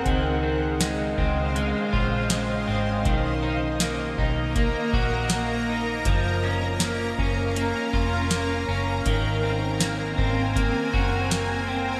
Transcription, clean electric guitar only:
X:1
M:4/4
L:1/8
Q:1/4=80
K:Db
V:1 name="Clean electric guitar"
E, C A, C A, F A, C | E, E B, E B, G B, E | F, D B, D B, F B, D | E, C B, C B, G B, C |]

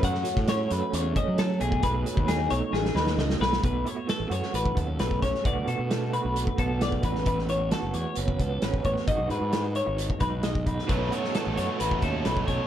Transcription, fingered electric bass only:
X:1
M:4/4
L:1/16
Q:1/4=132
K:Bmix
V:1 name="Fingered electric bass" clef=bass
F,,2 z A,,3 F,, z E,,2 z F,3 B,,,2 | B,,,2 z D,,3 B,,, z A,,,2 D,,2 C,,2 B,,,2 | B,,,2 z3 A,,, F,, z A,,,2 D,,2 B,,,2 B,,, z | B,,, =D,, B,, B,,4 B,,,2 z B,,,4 A,,,2- |
A,,,4- A,,, F,,, E,, z F,,,2 C,,2 A,,,2 A,,, z | G,,, B,,, G,, G,,4 G,,,2 z B,,,6 | B,,,2 z3 A,,, F,, z A,,,2 D,,2 B,,,2 B,,, z |]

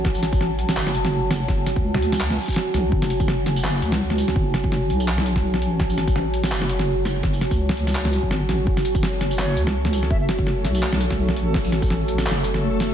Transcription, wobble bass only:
X:1
M:4/4
L:1/16
Q:"Swing 16ths" 1/4=167
K:F#m
V:1 name="Wobble bass" clef=bass
A,,,8 F,,,8 | F,,,3 C,,6- C,, z4 B,,,2 | F,,,8- F,,,2 C,,6 | F,,,6 B,,,8 A,,,2- |
A,,,8 F,,,8 | F,,,3 C,,8 G,,,3 A,,,2 | F,,,8- F,,,2 C,,6 | F,,,6 B,,,8 A,,,2- |
A,,,8 F,,,8 |]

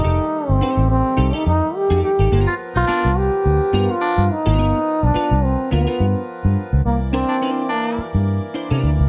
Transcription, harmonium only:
X:1
M:4/4
L:1/8
Q:"Swing 16ths" 1/4=106
K:Gdor
V:1 name="Harmonium"
[_E,G,A,]8 | [F,=B,^A]8- | [F,=B,^A]8 | [E,B,d]8 |]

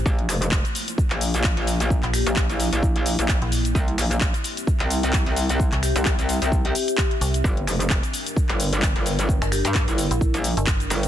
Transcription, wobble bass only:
X:1
M:4/4
L:1/16
Q:"Swing 16ths" 1/4=130
K:Cmix
V:1 name="Wobble bass" clef=bass
B,,,2 F,,,3 z4 B,,,4 B,,,3- | B,,, z2 B,,,2 B,,,2 B,,,4 B,,,2 z3 | C,,2 B,,,3 z4 C,,4 C,,3- | C,, z2 C,,2 C,,2 C,,3 z6 |
G,,,2 F,,,3 z4 G,,,4 G,,,3- | G,,, z2 G,,2 G,,,2 z2 B,,,2 z3 G,,,2 |]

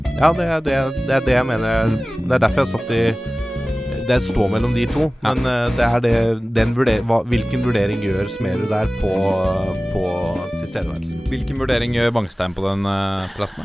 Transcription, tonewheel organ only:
X:1
M:4/4
L:1/16
Q:"Swing 16ths" 1/4=99
K:B
V:1 name="Tonewheel organ"
[E,C=DF]3 z [E,CDF] z [E,CDE]4 z2 [E,CDF]3 z | [F,A,^EG]3 z [F,A,EG] z [F,A,EG]4 z2 [F,A,EA]2 [D,B,CB]2 | [A,B,D] z2 [A,B,D] z [A,B,D] [A,B,D] z [A,B,D] z2 [A,B,D] z [A,B,D] z2 | [K:Alyd] [E,A,CG]3 z [E,A,CD]3 z [E,A,CA]2 z [E,A,CG]3 [=D,=G,B,F]2- |
[=D,=G,B,F] z [D,G,B,A]3 z [D,G,B,C]2 z [D,G,B,F]3 z [D,G,B,F]2 z |]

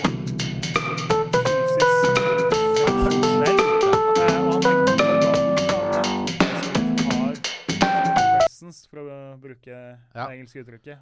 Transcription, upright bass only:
X:1
M:4/4
L:1/16
Q:"Swing 16ths" 1/4=85
K:Clyd
V:1 name="Upright bass" clef=bass
C,,3 z4 B,,, z3 C,, z2 D,, z | A,,,3 z4 G,,, D,,3 A,,4 F,, | G,,,3 z4 F,,, z3 G,,, z2 A,,, z |]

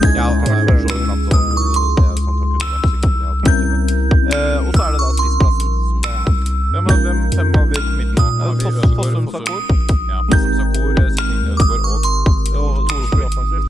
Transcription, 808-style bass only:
X:1
M:4/4
L:1/16
Q:"Swing 16ths" 1/4=70
K:Ab
V:1 name="808-style bass" clef=bass
D,,2 A,, D,,3 D,,3 D,,4 C,,3 | C,,3 C,,3 C,,3 B,,,4 C,,2 G,, | B,,,2 F,, B,,,3 B,,3 B,,2 z2 B,,,3 | A,,,3 A,,,2 E,, A,,,3 A,,,4 A,,,3 |]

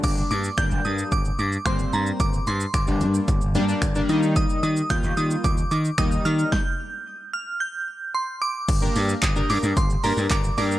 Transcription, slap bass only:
X:1
M:4/4
L:1/16
Q:1/4=111
K:Gm
V:1 name="Slap bass" clef=bass
G,,,2 G,,2 G,,, G,,, G,,2 G,,,2 G,,2 G,,,2 G,,2 | G,,,2 G,,2 G,,, G,,, G,,2 G,,,2 G,,2 G,,,2 E,2- | E,2 E,2 E,, E,, E,2 E,,2 E,2 E,,2 E,2 | z16 |
G,,,2 G,,2 G,,,2 G,, G,, G,,,2 G,, G,, G,,,2 G,,2 |]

